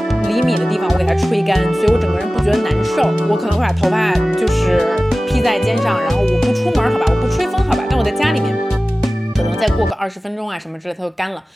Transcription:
Already playing: tonewheel organ F#3 D4 E4 A4, alto saxophone E4
0.10 fretless electric bass A2, kick
0.24 muted fretless electric bass stroke, hi-hat pedal, ride
0.42 fretless electric bass E3, ride
0.56 alto saxophone F#4, ride
0.90 fretless electric bass E2, kick, snare, hi-hat pedal, ride
1.07 alto saxophone G4, ride
1.22 fretless electric bass E3, snare, ride
1.55 fretless electric bass E3, tonewheel organ F#3 D4 E4 A4, alto saxophone A4, kick, hi-hat pedal, ride
1.74 snare
1.87 fretless electric bass E2, tonewheel organ F#3 D4 E4 F#4, kick, ride
2.20 alto saxophone F#4, muted fretless electric bass stroke, hi-hat pedal, ride
2.39 fretless electric bass D2, kick, snare
2.52 tonewheel organ F#3 D4 E4 F#4, alto saxophone A4, snare, ride
2.71 fretless electric bass A2, kick
2.85 muted fretless electric bass stroke, hi-hat pedal, ride
3.03 fretless electric bass E3, ride
3.18 ride
3.51 fretless electric bass E2, snare, hi-hat pedal, ride
3.69 ride
3.83 fretless electric bass E3, alto saxophone F#4, snare, ride
4.02 snare
4.15 fretless electric bass E3, tonewheel organ F#3 D4 E4 B4, kick, hi-hat pedal, ride
4.33 ride
4.47 fretless electric bass A1, tonewheel organ G3 B3 D4 A4, alto saxophone A4, kick, ride
4.79 hi-hat pedal, ride
4.97 fretless electric bass G1, ride
5.11 tonewheel organ G3 B3 D4 G4, alto saxophone B4, snare, ride
5.30 fretless electric bass C#2, kick
5.45 hi-hat pedal, ride
5.62 fretless electric bass A2, ride
5.77 alto saxophone C#5, ride
6.09 fretless electric bass A1, alto saxophone B4, kick, snare, hi-hat pedal, ride
6.28 ride
6.42 fretless electric bass A2, snare, ride
6.61 snare
6.75 fretless electric bass A2, tonewheel organ G3 B3 D4 A4, alto saxophone A4, kick, hi-hat pedal, ride
7.06 fretless electric bass A1, tonewheel organ G3 B3 D4 F#4, kick, ride
7.25 snare
7.39 alto saxophone F#4, hi-hat pedal, ride
7.58 fretless electric bass G1, kick, snare
7.72 tonewheel organ G3 B3 D4 A4, alto saxophone G4, snare, ride
7.91 fretless electric bass C#2, kick
8.04 muted fretless electric bass stroke, hi-hat pedal, ride
8.22 fretless electric bass A2, ride
8.37 ride
8.70 fretless electric bass A1, hi-hat pedal, ride
8.88 ride
9.03 fretless electric bass A2, tonewheel organ D5, snare, ride
9.35 fretless electric bass A2, tonewheel organ G3 B3 D4 A4 G5, kick, hi-hat pedal, ride
9.54 ride
9.67 fretless electric bass E1, tonewheel organ F#3 D4 E4 A4, kick, ride
9.86 snare

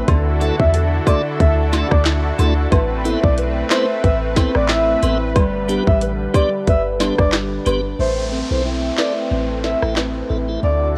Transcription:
Already playing: nylon-string guitar A3 C4 E4
0.08 808-style bass D2, analog synth pad D3 D4 E4 F#4 A4, nylon-string guitar D3 A4, kick, closed hi-hat, high woodblock
0.40 tonewheel organ A3 D4 E4 F#4 A4, nylon-string guitar E4, closed hi-hat, cabasa
0.60 808-style bass E2, soft synth lead E5, kick
0.74 nylon-string guitar A4, closed hi-hat
1.06 tonewheel organ A3 D4 E4 F#4 A4, nylon-string guitar E4, soft synth lead D5, kick, closed hi-hat, cabasa, high woodblock
1.40 808-style bass D2, nylon-string guitar A4, soft synth lead E5, kick, closed hi-hat
1.72 tonewheel organ A3 D4 E4 F#4 A4, nylon-string guitar D4, snare, closed hi-hat, cabasa, high woodblock
1.91 808-style bass D2, soft synth lead D5, kick, cross-stick
2.05 nylon-string guitar E4, snare, clap, closed hi-hat
2.38 808-style bass D2, tonewheel organ A3 D4 E4 F#4 A4, nylon-string guitar A4, closed hi-hat, cabasa, high woodblock
2.72 808-style bass A1, nylon-string guitar A3 B4, analog synth pad A3 C4 B4, kick, closed hi-hat, high woodblock
3.04 tonewheel organ B3 C4 E4 A4 B4, nylon-string guitar E4, closed hi-hat, cabasa
3.23 808-style bass B1, soft synth lead D5, kick
3.38 nylon-string guitar B4, closed hi-hat
3.70 tonewheel organ B3 C4 E4 A4 B4, nylon-string guitar E4, soft synth lead C5, snare, clap, closed hi-hat, cabasa, high woodblock
4.04 808-style bass A1, nylon-string guitar B4, soft synth lead E5, kick, closed hi-hat
4.36 tonewheel organ B3 C4 E4 A4 B4, nylon-string guitar C4, kick, snare, closed hi-hat, cabasa, high woodblock
4.55 808-style bass A1, soft synth lead D5, cross-stick
4.69 nylon-string guitar E4, soft synth lead E5, snare, clap, closed hi-hat
5.02 808-style bass A1, tonewheel organ B3 C4 E4 A4 B4, nylon-string guitar B4, closed hi-hat, cabasa, high woodblock
5.35 808-style bass G1, analog synth pad D3 G3, nylon-string guitar G3 B4, kick, closed hi-hat, high woodblock
5.68 tonewheel organ G3 B3 D4 G4 B4, nylon-string guitar G4, closed hi-hat, cabasa
5.87 808-style bass A1, soft synth lead E5, kick
6.01 nylon-string guitar B4, closed hi-hat
6.34 tonewheel organ G3 B3 D4 G4 B4, nylon-string guitar G4, soft synth lead D5, kick, closed hi-hat, cabasa, high woodblock
6.67 808-style bass G1, nylon-string guitar B4, soft synth lead E5, kick, closed hi-hat
7.00 tonewheel organ G3 B3 D4 G4 B4, nylon-string guitar D4, snare, closed hi-hat, cabasa, high woodblock
7.18 808-style bass G1, soft synth lead D5, kick, cross-stick
7.32 nylon-string guitar G4, snare, clap, closed hi-hat
7.66 808-style bass G1, tonewheel organ G3 B3 D4 G4 B4, nylon-string guitar B4, closed hi-hat, cabasa, high woodblock
7.99 808-style bass A1, analog synth pad A3 C4, nylon-string guitar A3, soft synth lead C5, downlifter
8.32 nylon-string guitar C4, tonewheel organ A4 B4
8.50 808-style bass B1, tonewheel organ C4 E4 A4 B4, soft synth lead C5
8.65 nylon-string guitar E4
8.97 tonewheel organ C4 E4 A4 B4, nylon-string guitar B4, soft synth lead D5, snare, clap
9.31 808-style bass A1, nylon-string guitar C4
9.64 nylon-string guitar E4, tonewheel organ A4 B4, soft synth lead E5, snare
9.82 808-style bass A1, tonewheel organ C4 E4 A4 B4, cross-stick
9.96 nylon-string guitar B4, snare, clap
10.30 808-style bass A1, nylon-string guitar E4, tonewheel organ A4 B4
10.48 tonewheel organ C4 E4 A4 B4
10.63 808-style bass D2, nylon-string guitar D3, analog synth pad D3 D4 E4 F#4 A4, soft synth lead D5

